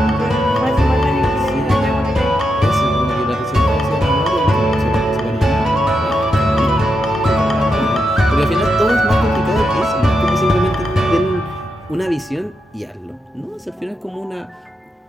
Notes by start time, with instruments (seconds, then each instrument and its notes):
Already playing: upright bass D2, bouzouki A2 D3 C#4 E4, flute A4, mandolin A4, tin whistle A5
0.09 bodhran
0.19 flute A4, mandolin A4, tin whistle A5
0.30 upright bass E2, bouzouki A2 D3 C#4 E4, flute B4, mandolin B4, tin whistle B5, bodhran
0.55 mandolin C#5, tin whistle C#6, bodhran
0.66 mandolin B4, flute B4, tin whistle B5
0.77 upright bass D2, bouzouki A2 E3 D4 F#4, flute A4, mandolin A4, tin whistle A5, bodhran
1.03 bodhran
1.23 upright bass A1, bouzouki A2 E3 D4 F#4, bodhran
1.48 bodhran
1.69 upright bass D2, bouzouki A2 D3 C#4 E4, mandolin C#5, flute C#5, tin whistle C#6, bodhran
1.82 flute A4, tin whistle A5
2.04 mandolin A4, flute A4, tin whistle A5
2.15 upright bass E2, bouzouki A2 D3 C#4 E4, mandolin B4, flute B4, tin whistle B5, bodhran
2.39 mandolin C#5, flute C#5, tin whistle C#6, bodhran
2.62 upright bass D2, bouzouki A2 E3 D4 F#4, mandolin D5, flute D5, tin whistle D6, bodhran
3.09 bouzouki A2 E3 D4 F#4
3.33 bouzouki E3 D4 F#4
3.54 upright bass D2, bouzouki A2 D3 C#4 E4, mandolin C#5, flute C#5, tin whistle C#6, bodhran
3.67 mandolin A4, flute A4, tin whistle A5
3.80 bodhran
3.91 mandolin A4, flute A4, tin whistle A5
4.01 upright bass E2, bouzouki A2 D3 C#4 E4, flute B4, mandolin B4, tin whistle B5, bodhran
4.26 bouzouki D3 C#4 E4, flute C#5, mandolin C#5, tin whistle C#6, bodhran
4.37 flute B4, mandolin B4, tin whistle B5
4.48 upright bass D2, bouzouki A2 F#3 D4 E4, flute A4, mandolin A4, tin whistle A5, bodhran
4.73 bodhran
4.94 upright bass A1, bouzouki A2 F#3 D4 E4, bodhran
5.19 bodhran
5.40 upright bass D2, bouzouki A2 D3 C#4 E4, flute A4, mandolin A4, tin whistle A5, bodhran
5.65 flute B4, mandolin B4, tin whistle B5
5.76 flute C#5, mandolin C#5, tin whistle C#6
5.87 upright bass E2, bouzouki A2 D3 C#4 E4, mandolin E5, flute E5, tin whistle E6, bodhran
6.11 flute C#5, mandolin C#5, tin whistle C#6, bodhran
6.22 mandolin D5, tin whistle D6
6.32 upright bass D2, bouzouki A2 F#3 D4 E4, mandolin E5, flute E5, tin whistle E6, bodhran
6.57 flute C#5, mandolin C#5, tin whistle C#6, bodhran
6.67 flute B4, mandolin B4, tin whistle B5
6.78 upright bass A1, bouzouki A2 F#3 D4, flute A4, mandolin A4, tin whistle A5, bodhran
6.82 bouzouki E4
7.03 mandolin A4, flute A4, tin whistle A5, bodhran
7.15 bodhran
7.24 upright bass D2, bouzouki A2 D3 C#4 E4, flute E5, mandolin E5, tin whistle E6, bodhran
7.37 mandolin C#5, tin whistle C#6
7.50 bodhran
7.60 flute C#5, mandolin C#5, tin whistle C#6
7.71 upright bass E2, bouzouki A2 D3 C#4 E4, flute D5, mandolin D5, tin whistle D6, bodhran
7.96 bouzouki D3 C#4 E4, flute E5, tin whistle E6, bodhran
8.17 upright bass D2, bouzouki A2 F#3 D4 E4, flute F#5, mandolin F#5, tin whistle F#6 G6, bodhran
8.30 flute D5, mandolin D5, tin whistle D6
8.43 bodhran
8.53 flute D5, mandolin D5, tin whistle D6
8.63 upright bass A1, bouzouki A2 F#3 D4, flute E5, mandolin E5, tin whistle E6, bodhran
8.67 bouzouki E4
8.88 flute F#5, mandolin F#5, tin whistle F#6, bodhran
9.09 upright bass D2, bouzouki A2 D3 C#4, flute C#5, mandolin C#5, tin whistle C#6, bodhran
9.13 bouzouki E4
9.22 flute A4, mandolin A4, tin whistle A5
9.35 bodhran
9.46 flute A4, mandolin A4, tin whistle A5
9.56 upright bass E2, bouzouki A2 D3 C#4 E4, flute B4, mandolin B4, tin whistle B5, bodhran
9.69 flute C#5, mandolin C#5, tin whistle C#6
9.81 bouzouki D3 C#4 E4, flute E5, mandolin E5, tin whistle E6
10.03 upright bass D2, bouzouki A2 E3 D4 F#4, flute D5, mandolin D5, tin whistle D6, bodhran
10.28 bodhran
10.50 upright bass A1, bouzouki A2 E3 D4 F#4, bodhran
10.74 bodhran
10.85 bodhran
10.96 upright bass D2, bouzouki A2 E3 D4 F#4, flute D5, mandolin D5, tin whistle D6, bodhran
11.01 flute D5
11.08 flute D5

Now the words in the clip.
Y que No, Matthew McConaughey le diga, ya, bueno, ya. Eso, como que la resolución había sido el amor o tú- se bueno, se buena onda. Bueno, es como no. Chúpala, Para ¿eh? no. Porque al final todo es más complicado que eso. No es como simplemente tener un- una visión y hazlo. No, o sea, al final es como una